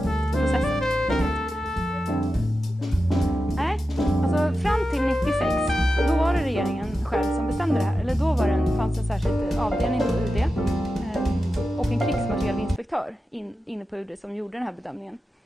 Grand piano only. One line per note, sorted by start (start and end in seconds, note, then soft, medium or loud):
0.32 0.76 D3 medium
0.32 0.76 G3 soft
0.32 0.77 C4 soft
0.32 0.77 E4 medium
1.08 1.19 D3 medium
1.08 1.19 G3 medium
1.08 1.19 C4 medium
1.08 1.19 E4 medium
2.08 2.23 D3 medium
2.08 2.23 G3 soft
2.08 2.23 C4 soft
2.08 2.24 E4 medium
3.10 3.48 D3 medium
3.10 3.49 G3 medium
3.10 3.49 C4 medium
3.10 3.49 E4 medium
3.97 4.24 D3 medium
3.97 4.24 G3 medium
3.97 4.24 C4 medium
3.97 4.25 E4 medium
4.26 4.36 D3 medium
4.26 4.36 G3 soft
4.26 4.36 C4 soft
4.26 4.36 F4 medium
5.40 5.78 F3 medium
5.40 5.78 A#3 medium
5.40 5.78 D#4 medium
5.40 5.78 G4 medium
5.97 6.35 D4 medium
5.97 6.35 G4 medium
5.97 6.35 A4 medium
5.97 6.35 A#4 medium
6.55 6.65 G3 medium
6.55 6.65 C4 medium
6.55 6.65 F4 medium
6.55 6.66 A4 medium
7.12 7.50 D4 medium
7.12 7.50 G4 medium
7.12 7.50 A4 medium
7.12 7.50 A#4 medium
7.69 7.79 F3 medium
7.69 7.80 A#3 medium
7.69 7.80 D#4 medium
7.69 7.80 G4 medium
8.39 8.81 A3 medium
8.39 8.82 C4 medium
8.39 8.82 D#4 medium
8.39 8.82 F#4 medium
9.25 9.68 D4 medium
9.25 9.68 A4 medium
9.25 9.68 A#4 medium
9.25 9.68 D5 medium
9.71 9.82 F4 medium
9.71 9.82 C5 medium
9.71 9.82 D5 medium
9.71 9.82 F5 medium
9.83 10.00 F4 soft
9.83 9.99 C5 medium
9.83 10.00 D5 medium
9.83 10.00 F5 medium
9.99 10.37 A#3 medium
9.99 10.37 E4 medium
9.99 10.38 A4 medium
9.99 10.38 C5 medium
10.56 10.94 G3 medium
10.56 10.95 C4 medium
10.56 10.95 F4 medium
10.56 10.95 A4 medium
11.14 11.25 G3 medium
11.14 11.25 C4 medium
11.14 11.25 F4 medium
11.14 11.25 C5 medium
11.56 11.99 D4 soft
11.56 11.99 A4 soft
11.56 11.99 A#4 soft
11.56 11.99 D5 medium
12.01 12.12 F4 medium
12.01 12.12 C5 medium
12.01 12.12 D5 medium
12.01 12.12 F5 medium
12.13 12.28 F4 medium
12.13 12.30 C5 medium
12.13 12.30 D5 medium
12.13 12.30 F5 medium
12.29 12.68 G3 medium
12.29 12.68 C4 medium
12.29 12.68 F4 medium
12.29 12.68 A4 medium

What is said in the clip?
processen. Helt enkelt. Nej, alltså fram till 96 då var det regeringen själv som bestämde det här. Eller då var det en, fanns en särskild avdelning på UD ehm, och en krigsmaterielinspektör in, inne på UD som gjorde den här bedömningen.